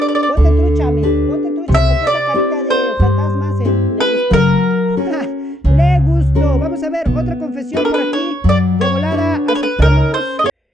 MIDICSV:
0, 0, Header, 1, 4, 480
1, 0, Start_track
1, 0, Key_signature, 2, "minor"
1, 0, Tempo, 656455
1, 1243, Time_signature, 4, 2, 24, 8
1, 3633, Tempo, 694444
1, 6033, Tempo, 662252
1, 7525, End_track
2, 0, Start_track
2, 0, Title_t, "Mandolin"
2, 0, Program_c, 0, 25
2, 11, Note_on_c, 0, 74, 53
2, 54, Note_off_c, 0, 74, 0
2, 62, Note_on_c, 0, 74, 49
2, 100, Note_off_c, 0, 74, 0
2, 109, Note_on_c, 0, 74, 55
2, 158, Note_off_c, 0, 74, 0
2, 167, Note_on_c, 0, 74, 47
2, 215, Note_off_c, 0, 74, 0
2, 1276, Note_on_c, 0, 76, 100
2, 1506, Note_off_c, 0, 76, 0
2, 1513, Note_on_c, 0, 74, 83
2, 1974, Note_off_c, 0, 74, 0
2, 1977, Note_on_c, 0, 72, 69
2, 2652, Note_off_c, 0, 72, 0
2, 2928, Note_on_c, 0, 71, 91
2, 3166, Note_off_c, 0, 71, 0
2, 3169, Note_on_c, 0, 70, 88
2, 3613, Note_off_c, 0, 70, 0
2, 5567, Note_on_c, 0, 71, 59
2, 5614, Note_off_c, 0, 71, 0
2, 5624, Note_on_c, 0, 70, 53
2, 5666, Note_off_c, 0, 70, 0
2, 5686, Note_on_c, 0, 71, 57
2, 5816, Note_off_c, 0, 71, 0
2, 5819, Note_on_c, 0, 73, 66
2, 6053, Note_off_c, 0, 73, 0
2, 6069, Note_on_c, 0, 74, 68
2, 6131, Note_off_c, 0, 74, 0
2, 6301, Note_on_c, 0, 73, 65
2, 6786, Note_off_c, 0, 73, 0
2, 6789, Note_on_c, 0, 71, 61
2, 6828, Note_off_c, 0, 71, 0
2, 6840, Note_on_c, 0, 73, 55
2, 6877, Note_off_c, 0, 73, 0
2, 6894, Note_on_c, 0, 71, 70
2, 7026, Note_off_c, 0, 71, 0
2, 7032, Note_on_c, 0, 70, 77
2, 7261, Note_off_c, 0, 70, 0
2, 7264, Note_on_c, 0, 72, 70
2, 7427, Note_off_c, 0, 72, 0
2, 7446, Note_on_c, 0, 75, 52
2, 7485, Note_off_c, 0, 75, 0
2, 7495, Note_on_c, 0, 73, 72
2, 7525, Note_off_c, 0, 73, 0
2, 7525, End_track
3, 0, Start_track
3, 0, Title_t, "Nylon-string guitar"
3, 0, Program_c, 1, 24
3, 0, Note_on_c, 1, 62, 42
3, 0, Note_on_c, 1, 67, 39
3, 0, Note_on_c, 1, 71, 45
3, 175, Note_off_c, 1, 62, 0
3, 178, Note_off_c, 1, 67, 0
3, 178, Note_off_c, 1, 71, 0
3, 269, Note_on_c, 1, 50, 59
3, 741, Note_off_c, 1, 50, 0
3, 751, Note_on_c, 1, 62, 45
3, 755, Note_on_c, 1, 67, 44
3, 757, Note_on_c, 1, 71, 50
3, 1141, Note_off_c, 1, 62, 0
3, 1144, Note_off_c, 1, 67, 0
3, 1144, Note_off_c, 1, 71, 0
3, 1227, Note_on_c, 1, 48, 61
3, 1699, Note_off_c, 1, 48, 0
3, 1711, Note_on_c, 1, 60, 47
3, 1716, Note_on_c, 1, 64, 40
3, 1719, Note_on_c, 1, 67, 50
3, 2095, Note_off_c, 1, 60, 0
3, 2096, Note_off_c, 1, 64, 0
3, 2099, Note_off_c, 1, 67, 0
3, 2192, Note_on_c, 1, 55, 59
3, 2656, Note_off_c, 1, 55, 0
3, 2667, Note_on_c, 1, 60, 48
3, 2671, Note_on_c, 1, 64, 44
3, 2673, Note_on_c, 1, 67, 53
3, 3054, Note_off_c, 1, 60, 0
3, 3055, Note_off_c, 1, 64, 0
3, 3058, Note_off_c, 1, 67, 0
3, 3149, Note_on_c, 1, 54, 59
3, 3617, Note_off_c, 1, 54, 0
3, 3634, Note_on_c, 1, 61, 42
3, 3634, Note_on_c, 1, 66, 35
3, 3639, Note_on_c, 1, 70, 45
3, 4008, Note_off_c, 1, 61, 0
3, 4008, Note_off_c, 1, 66, 0
3, 4011, Note_off_c, 1, 70, 0
3, 4101, Note_on_c, 1, 49, 53
3, 4574, Note_off_c, 1, 49, 0
3, 4586, Note_on_c, 1, 61, 38
3, 4590, Note_on_c, 1, 66, 35
3, 4594, Note_on_c, 1, 70, 45
3, 4979, Note_off_c, 1, 61, 0
3, 4981, Note_off_c, 1, 66, 0
3, 4982, Note_off_c, 1, 70, 0
3, 5074, Note_on_c, 1, 59, 50
3, 5541, Note_off_c, 1, 59, 0
3, 5544, Note_on_c, 1, 66, 37
3, 5551, Note_on_c, 1, 62, 45
3, 5551, Note_on_c, 1, 71, 34
3, 5931, Note_off_c, 1, 66, 0
3, 5934, Note_off_c, 1, 71, 0
3, 5936, Note_off_c, 1, 62, 0
3, 6033, Note_on_c, 1, 54, 58
3, 6508, Note_off_c, 1, 54, 0
3, 6517, Note_on_c, 1, 66, 44
3, 6525, Note_on_c, 1, 62, 50
3, 6526, Note_on_c, 1, 71, 40
3, 6906, Note_off_c, 1, 66, 0
3, 6911, Note_off_c, 1, 62, 0
3, 6911, Note_off_c, 1, 71, 0
3, 7009, Note_on_c, 1, 61, 55
3, 7465, Note_off_c, 1, 61, 0
3, 7479, Note_on_c, 1, 68, 42
3, 7485, Note_on_c, 1, 73, 37
3, 7485, Note_on_c, 1, 77, 48
3, 7525, Note_off_c, 1, 68, 0
3, 7525, Note_off_c, 1, 73, 0
3, 7525, Note_off_c, 1, 77, 0
3, 7525, End_track
4, 0, Start_track
4, 0, Title_t, "Upright bass"
4, 0, Program_c, 2, 32
4, 273, Note_on_c, 2, 38, 77
4, 903, Note_off_c, 2, 38, 0
4, 1237, Note_on_c, 2, 36, 87
4, 1395, Note_off_c, 2, 36, 0
4, 2190, Note_on_c, 2, 43, 82
4, 2815, Note_off_c, 2, 43, 0
4, 3154, Note_on_c, 2, 30, 89
4, 3309, Note_off_c, 2, 30, 0
4, 4099, Note_on_c, 2, 37, 72
4, 4735, Note_off_c, 2, 37, 0
4, 5078, Note_on_c, 2, 35, 77
4, 5234, Note_off_c, 2, 35, 0
4, 6033, Note_on_c, 2, 42, 71
4, 6665, Note_off_c, 2, 42, 0
4, 7008, Note_on_c, 2, 37, 82
4, 7163, Note_off_c, 2, 37, 0
4, 7525, End_track
0, 0, End_of_file